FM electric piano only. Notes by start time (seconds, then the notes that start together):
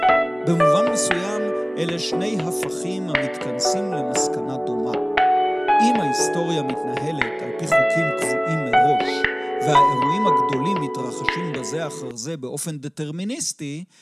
Already playing: D3 E4 F#4 G#4
0.08 B2 B3 D4 A4
0.86 B2 B3 D4 A4
2.11 B2 B3 D4 F#4
3.14 D5
3.41 D4 B4
3.65 F#4 D5 F#5
3.92 A4 F#5
4.15 E3 D4 F#4 A4
4.93 E3 D4 F#4 G#4
6.18 E3 D4 F#4 A4
8.21 C#4 F#4 A4
8.99 C#4 F#4 G#4
9.08 A4
10.25 B3 F#4 A4
10.31 C#4